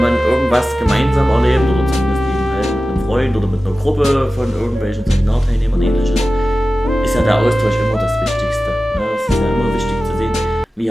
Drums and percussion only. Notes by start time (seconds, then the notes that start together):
0.53 snare
0.88 brush sweep, snare
1.92 brush sweep, snare, hi-hat pedal
2.62 snare
2.98 brush sweep
4.04 brush sweep, snare, hi-hat pedal
5.10 brush sweep, snare
6.16 brush sweep, snare, hi-hat pedal
7.20 brush sweep
8.26 brush sweep, snare, hi-hat pedal
9.30 brush sweep, snare
10.34 brush sweep, snare, hi-hat pedal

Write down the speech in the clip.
man irgendwas gemeinsam erlebt oder zumindest eben halt mit einem Freund oder mit einer Gruppe von irgendwelchen Seminarteilnehmern ähnliches, ist ja der Austausch immer das Wichtigste. Ne? Es ist ja immer wichtig zu sehen, wie